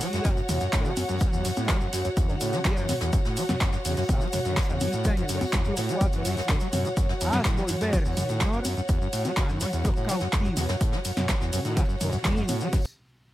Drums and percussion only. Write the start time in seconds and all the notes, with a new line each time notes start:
0.01 closed hi-hat, open hi-hat, ride, shaker
0.13 snare, closed hi-hat, shaker
0.24 kick, closed hi-hat, high conga, shaker
0.37 shaker
0.49 closed hi-hat, mid tom, open hi-hat, ride, shaker
0.60 closed hi-hat, shaker
0.73 kick, snare, clap, closed hi-hat, shaker
0.85 shaker
0.96 closed hi-hat, open hi-hat, ride, high conga, shaker
1.09 closed hi-hat, shaker
1.20 kick, closed hi-hat, shaker
1.33 shaker
1.45 closed hi-hat, open hi-hat, ride, shaker
1.56 closed hi-hat, high conga, shaker
1.68 kick, snare, clap, closed hi-hat, shaker
1.81 shaker
1.93 snare, closed hi-hat, open hi-hat, ride, shaker
2.05 closed hi-hat, shaker
2.17 kick, closed hi-hat, high conga, shaker
2.29 closed hi-hat, shaker
2.41 closed hi-hat, open hi-hat, ride, shaker
2.53 snare, closed hi-hat, shaker
2.64 kick, snare, clap, closed hi-hat, shaker
2.77 shaker
2.89 snare, closed hi-hat, mid tom, open hi-hat, ride, high conga, shaker
3.01 snare, closed hi-hat, shaker
3.13 kick, closed hi-hat, shaker
3.25 snare, shaker
3.37 closed hi-hat, open hi-hat, ride, shaker
3.49 snare, closed hi-hat, mid tom, high conga, shaker
3.61 kick, snare, clap, closed hi-hat, shaker
3.72 snare, shaker
3.85 closed hi-hat, open hi-hat, ride, shaker
3.97 snare, closed hi-hat, shaker
4.08 kick, closed hi-hat, high conga, shaker
4.21 shaker
4.33 closed hi-hat, mid tom, open hi-hat, ride, shaker
4.45 closed hi-hat, shaker
4.56 kick, snare, clap, closed hi-hat, shaker
4.69 shaker
4.80 closed hi-hat, open hi-hat, ride, high conga, shaker
4.93 closed hi-hat, shaker
5.04 kick, closed hi-hat, shaker
5.17 closed hi-hat, shaker
5.29 closed hi-hat, open hi-hat, ride, shaker
5.41 closed hi-hat, high conga, shaker
5.52 kick, snare, clap, closed hi-hat, shaker
5.64 shaker
5.77 snare, closed hi-hat, open hi-hat, ride, shaker
5.89 closed hi-hat, shaker
6.01 kick, closed hi-hat, high conga, shaker
6.13 closed hi-hat, shaker
6.25 closed hi-hat, open hi-hat, ride, shaker
6.37 snare, closed hi-hat, shaker
6.48 kick, snare, clap, closed hi-hat, shaker
6.60 closed hi-hat, shaker
6.73 closed hi-hat, mid tom, open hi-hat, ride, high conga, shaker
6.85 closed hi-hat, shaker
6.97 kick, closed hi-hat, shaker
7.09 snare, shaker
7.20 closed hi-hat, open hi-hat, ride, shaker
7.32 snare, closed hi-hat, mid tom, high conga, shaker
7.45 kick, snare, clap, closed hi-hat, shaker
7.57 snare, shaker
7.68 closed hi-hat, open hi-hat, ride, shaker
7.81 snare, closed hi-hat, shaker
7.93 kick, closed hi-hat, high conga, shaker
8.05 shaker
8.17 closed hi-hat, mid tom, open hi-hat, ride, shaker
8.29 closed hi-hat, shaker
8.40 kick, snare, clap, closed hi-hat, shaker
8.53 shaker
8.65 closed hi-hat, open hi-hat, ride, high conga, shaker
8.77 closed hi-hat, shaker
8.88 kick, closed hi-hat, shaker
9.01 shaker
9.13 closed hi-hat, open hi-hat, ride, shaker
9.25 closed hi-hat, high conga, shaker
9.37 kick, snare, clap, closed hi-hat, shaker
9.49 shaker
9.61 snare, closed hi-hat, open hi-hat, ride, shaker
9.73 closed hi-hat, shaker
9.85 kick, closed hi-hat, high conga, shaker
9.96 closed hi-hat, shaker
10.09 closed hi-hat, open hi-hat, ride, shaker
10.20 snare, closed hi-hat, shaker
10.32 kick, snare, clap, closed hi-hat, shaker
10.45 shaker
10.57 snare, closed hi-hat, mid tom, open hi-hat, ride, high conga, shaker
10.69 snare, closed hi-hat, shaker
10.81 kick, closed hi-hat, shaker
10.92 snare, shaker
11.05 closed hi-hat, open hi-hat, ride, shaker
11.17 snare, closed hi-hat, mid tom, high conga, shaker
11.29 kick, snare, clap, closed hi-hat, shaker
11.41 snare, shaker
11.53 closed hi-hat, open hi-hat, ride, shaker
11.65 snare, closed hi-hat, shaker
11.77 kick, closed hi-hat, high conga, shaker
11.89 shaker
12.01 closed hi-hat, mid tom, open hi-hat, ride, shaker
12.12 closed hi-hat, shaker
12.24 kick, snare, clap, closed hi-hat, shaker
12.37 shaker
12.48 closed hi-hat, open hi-hat, ride, high conga, shaker
12.61 closed hi-hat, shaker
12.73 kick, closed hi-hat, shaker